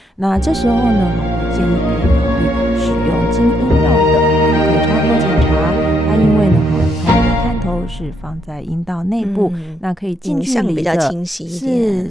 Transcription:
0.36 3.67 A#1 soft
0.36 3.67 A#2 soft
0.36 3.67 F3 soft
0.36 3.66 A#3 soft
0.36 3.66 C#4 medium
0.36 1.17 G4 medium
0.36 3.67 A#4 soft
0.36 3.67 C#5 soft
0.36 3.66 F5 soft
0.36 1.17 G5 medium
0.36 taiko soft
1.20 1.76 F4 medium
1.20 1.76 F5 soft
1.20 1.75 F5 soft
1.75 2.03 D#4 medium
1.75 2.04 D#5 medium
2.02 2.84 C#4 medium
2.02 2.85 C#5 medium
2.02 2.87 C#5 medium
2.02 taiko medium
2.85 3.70 A#3 medium
2.85 3.69 A#4 medium
2.85 3.71 A#4 medium
3.69 6.84 D#2 medium
3.69 6.85 D#3 medium
3.69 6.84 G3 medium
3.69 7.04 A#3 medium
3.69 7.08 D#4 medium
3.69 4.52 A#4 loud
3.69 7.04 A#4 medium
3.69 6.84 A#4 medium
3.69 6.84 D#5 medium
3.69 7.08 G5 medium
3.69 4.52 A#5 medium
3.69 4.54 A#5 medium
3.69 taiko medium
4.52 5.08 G4 medium
4.52 5.10 G5 medium
5.08 5.38 F4 medium
5.08 5.38 F5 medium
5.36 6.23 D#4 medium
5.36 6.21 D#5 medium
5.36 6.23 D#5 medium
5.36 taiko medium
5.36 reverse cymbal soft
6.23 taiko mid medium
6.51 taiko low-mid medium
6.80 taiko low medium
7.08 7.40 A#1 medium
7.08 7.32 A#1 medium
7.08 7.40 A#2 medium
7.08 7.31 A#3 loud
7.08 7.40 A#3 medium
7.08 7.40 C#4 medium
7.08 7.31 A#4 medium
7.08 7.40 A#4 medium
7.08 7.40 F5 medium
7.08 7.39 A#5 medium
7.08 impact medium

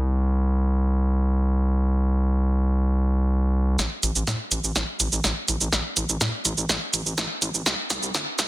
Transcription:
0.00 3.77 C2 medium
3.79 3.87 A1 loud
3.79 snare soft
3.79 shaker medium
4.03 4.11 A1 medium
4.03 closed hi-hat loud
4.03 shaker medium
4.16 4.23 A1 medium
4.16 shaker medium
4.27 4.35 A2 loud
4.27 snare soft
4.27 shaker medium
4.51 4.59 A1 medium
4.51 closed hi-hat loud
4.51 shaker medium
4.64 4.71 A1 medium
4.64 shaker medium
4.76 4.84 A1 loud
4.76 snare soft
4.76 shaker medium
5.00 5.08 A1 medium
5.00 closed hi-hat loud
5.00 shaker medium
5.12 5.20 A1 medium
5.12 shaker medium
5.24 5.32 A1 loud
5.24 snare medium
5.24 shaker medium
5.48 5.56 A1 medium
5.48 closed hi-hat loud
5.48 shaker medium
5.61 5.68 A1 medium
5.61 shaker medium
5.72 5.80 A1 loud
5.72 snare medium
5.72 shaker medium
5.97 6.05 A1 medium
5.97 closed hi-hat loud
5.97 shaker medium
6.09 6.17 A1 medium
6.09 shaker medium
6.21 6.29 A2 medium
6.21 snare medium
6.21 shaker medium
6.45 6.53 A1 medium
6.45 closed hi-hat loud
6.45 shaker medium
6.58 6.65 A1 medium
6.58 shaker medium
6.69 6.77 A1 loud
6.69 snare medium
6.69 shaker medium
6.93 7.01 A1 medium
6.93 closed hi-hat loud
6.93 shaker medium
7.06 7.13 A1 medium
7.06 shaker medium
7.17 7.25 A1 loud
7.17 snare medium
7.17 shaker medium
7.42 7.50 A1 medium
7.42 closed hi-hat loud
7.42 shaker medium
7.54 7.62 A1 medium
7.54 shaker medium
7.66 7.74 C2 loud
7.66 snare medium
7.66 shaker medium
7.90 7.98 C2 loud
7.90 snare medium
7.90 closed hi-hat loud
7.90 shaker medium
8.03 8.10 C2 medium
8.03 shaker medium
8.14 8.22 G1 loud
8.14 snare medium
8.14 shaker medium
8.39 8.46 C2 medium
8.39 snare medium
8.39 closed hi-hat loud
8.39 shaker medium

